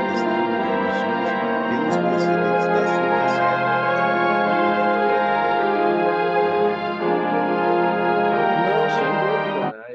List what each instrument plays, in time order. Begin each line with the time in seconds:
Already playing: double bass section G1, cello section G2, grand piano G2 A#3 A#4 C5, bassoon E3, viola section F4, clarinet C5, violin section F5 A#5, cor anglais G5, flute A#5
0.09 grand piano A#3
0.25 grand piano E4, violin section A#5
0.43 grand piano A#3
0.58 double bass section G1, cello section G2, grand piano G3, french horn section A#3 C4, viola section E4, violin section E5
0.77 grand piano A#3
0.91 grand piano C5, violin section A#5
1.08 viola section F4, grand piano A#4, violin section F5
1.24 double bass section G1, cello section G2, viola section E4, grand piano C5, violin section E5
1.41 grand piano A#3, viola section C#4, violin section C#5
1.56 viola section C4, grand piano E4, violin section A#5
1.60 violin section C5
1.73 grand piano A#3
1.88 double bass section F1, grand piano F2, cello section F2, timpani F2, bassoon F3, french horn section G#3 F4, viola section F4, clarinet F5, cor anglais G#5, flute G#5
1.93 violin section F5
2.03 grand piano G#3
2.20 grand piano C5, violin section G#5
2.33 viola section G#4, grand piano A#4, violin section G#5
2.53 double bass section F1, cello section F2, grand piano C5
2.69 grand piano G#3
2.77 viola section A#4, violin section A#5
2.86 grand piano F4, violin section G#5
3.02 grand piano G#3
3.18 double bass section F1, cello section F2, grand piano C3, french horn section G#3 F4, viola section C5
3.23 violin section C6
3.35 grand piano G#3
3.50 grand piano C5, violin section G#5
3.66 grand piano A#4
3.82 double bass section F1, cello section F2, grand piano C5, viola section C#5, violin section C#6
3.97 grand piano G#3
4.13 grand piano F4, violin section G#5
4.29 grand piano G#3
4.45 double bass section G#1, grand piano G#2, cello section G#2, french horn section G#3 F4, viola section C5, violin section F5 C6
4.61 grand piano G#3
4.77 grand piano C5, violin section F5
4.93 viola section G#4, grand piano A#4, violin section G#5
5.09 double bass section G#1, cello section G#2, viola section A#4, grand piano C5, violin section A#5
5.25 grand piano G#3
5.42 grand piano F4, violin section F5
5.59 grand piano G#3, viola section G4, violin section G5
5.73 double bass section G#1, grand piano G#2, cello section G#2, french horn section G#3 F4, viola section G#4, violin section G#5
5.89 grand piano F3
6.06 grand piano C5, violin section F5
6.21 grand piano A#4
6.36 double bass section G#1, cello section G#2, grand piano C5
6.52 grand piano G#3
6.68 grand piano F4, viola section F4, violin section F5
6.86 grand piano G#3
7.00 double bass section F1, grand piano F2, cello section F2, bassoon F3, french horn section A#3 G#4, viola section D4, violin section D5, clarinet F5, cor anglais G#5, flute A#5
7.18 grand piano G#3
7.33 grand piano A#4, violin section G#5
7.45 viola section F4, violin section F5
7.50 grand piano G#4
7.66 double bass section F1, cello section F2, grand piano A#4
7.83 grand piano G#3
7.89 viola section G#4, violin section G#5
7.98 grand piano F4, violin section G#5
8.16 grand piano G#3
8.31 grand piano D#2, cello section D#2, double bass section D#2, bassoon G3, french horn section A#3 G4, viola section A#4, violin section G5 A#5, cor anglais G5
8.48 grand piano G3
8.63 grand piano A#4, violin section G5
8.79 grand piano G#4
8.95 double bass section D#2, cello section D#2, grand piano A#4, viola section C5, clarinet D#5, violin section C6
9.11 grand piano G3
9.28 grand piano G4, viola section G4, violin section G5
9.45 grand piano G3, viola section D#4, violin section D#5
9.60 cello section D#2, grand piano D#2, double bass section D#2, bassoon G#3, french horn section G#3 F#4, viola section C4, violin section C5, cor anglais F#5, flute G#5